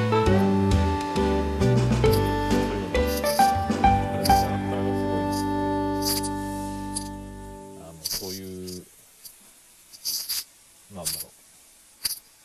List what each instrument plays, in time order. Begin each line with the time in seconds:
Already playing: upright bass A2, hollow-body jazz guitar B4
0.11 fiddle E4, hollow-body jazz guitar A4
0.26 upright bass G2, steel-string acoustic guitar D3 G3 B3 D4 G4, fiddle D4, hollow-body jazz guitar G4, kick, ride
0.71 upright bass E2, steel-string acoustic guitar D3 G3 B3 D4 G4, kick, hi-hat pedal, ride
1.00 muted upright bass stroke, ride
1.15 upright bass D2, steel-string acoustic guitar D3 G3 B3 D4 G4, upright piano G3 B3 D4 G4 B4, kick, ride
1.59 upright bass B1, steel-string acoustic guitar D3 G3 B3 D4 G4, upright piano G3 B3 D4 G4 D5, hi-hat pedal
1.76 snare
1.91 snare
2.04 upright bass G1, steel-string acoustic guitar D3 G3 B3 D4 G4, fiddle D4, hollow-body jazz guitar A4, kick, ride
2.50 steel-string acoustic guitar D3 G3 B3 D4 G4, kick, snare, hi-hat pedal, ride
2.94 upright bass D2, steel-string acoustic guitar D3 G3 B3 D4 G4, fiddle G4, hollow-body jazz guitar B4, kick, ride
3.23 fiddle A4, hollow-body jazz guitar D5
3.39 steel-string acoustic guitar D3 G3 B3 D4 G4, fiddle D5, hollow-body jazz guitar G5, snare, hi-hat pedal
3.55 floor tom
3.68 upright piano G3 B3 D4 G4 B4, snare
3.78 upright piano G2 G3
3.83 upright bass G1, steel-string acoustic guitar G2 D3 G3 B3 D4 G4, fiddle D4, upright piano D4, hollow-body jazz guitar G5, kick, snare
3.87 upright piano B4 D5
4.22 upright piano G2 G3
4.27 upright bass G1, steel-string acoustic guitar G2 D3 G3 B3 D4 G4, fiddle D4, upright piano D4 B4 F#5, hollow-body jazz guitar G5, kick, crash
4.34 upright piano D5 B5
4.44 upright piano E6
4.53 upright piano G6
4.63 upright piano D7
4.74 upright piano F#7